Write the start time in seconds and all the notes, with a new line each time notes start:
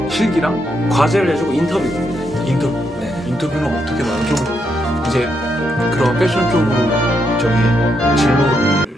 Already playing: G3 D#4 G4 C5 G5
0.10 F1 F2 F3 A3 D#4 F4 A4 F5
0.27 F3 D#4 A4
0.47 F3 D#4 A4 A5
0.64 A#1 A#2 F3 A#3 D4 G4 A#4 G5
0.81 F3 D4 A#4
1.01 F3 D4 F4 A#4 F5
1.19 G1 G2 D#3 D#4 G4 A#4 G5
1.23 A#3
1.38 D#3 D#4 A#4
1.56 D#3 D#4 A#4 D#5
1.76 F1 F2 F3 A3 D#4 F4 A4 C5 F5
1.94 F3 D#4 A4
2.13 F3 D#4 A4 A5
2.32 A#1 A#2 F3 A#3 D4 A#4 D5 A#5
2.53 F3 D4 A#4
2.73 F3 D4 A#4
2.92 F1 F2 F3 D4 A#4
3.12 F3 D4 A#4
3.31 F3 D4 A#4 D5
3.50 D#2 G3 A#3 D#4 G4 A#4 D#5 G6
3.69 G3 A#3 F4 G4 F5
3.88 G3 A#3 D#4 G4 G5
3.99 G#4 G#5
4.08 D2 G#3 A#3 F4 A#4 A#5 F6
4.26 G#3 A#3 F4
4.46 G#3 A#3 F4 G#4 G#5
4.64 D#2 G3 A#3 D#4 G4 G5 D#6
4.84 G3 A#3 D#4 F4 F5
5.02 G3 A#3 D#4 G4 G5
5.21 D#2 G3 A#3 D#4 D#5 G6
5.40 G3 A#3 D#4
5.58 G3 A#3 D#4 A#4
5.76 A#1 A#2 F3 A#3 D4 F4 A#4
5.96 F3 A#3 C4 D4 F4 C5
6.14 F3 A#3 D4 F4 D5
6.24 D#4 D#5
6.33 A1 A2 F3 C4 D#4 F4 C5 F5 F6
6.51 F3 C4 D4 D#4 F4 D5
6.69 F3 C4 D#4 F4 D#5
6.87 A#1 A#2 F3 A#3 D4 F4 A#4 D5 F6
7.07 F3 A#3 C4 D4 F4 C5
7.25 F3 A#3 D4 F4 D5
7.43 A#1 A#2 F3 A#3 D4 F4 A#4 G6
7.63 F3 A#3 D4 F4
7.80 F3 A#3 D4 F4
7.99 D2 D3 F3 G#3 D4 F4 G#4 F5 F6
8.18 F3 D4 G4 G#4 G5
8.36 D3 G#3 D4 F4 G#4 G#5
8.45 A#4 A#5
8.54 G1 G2 D3 G3 D4 A#4 C5 C6
8.74 F3 A#3 F4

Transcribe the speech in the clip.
실기랑 과제를 해주고 인터뷰 봅니다. 인터뷰. 인터뷰 보고 네. 인터뷰는 어떻게 봐요? 좀 이제 그런 패션 쪽으로 저기 진로를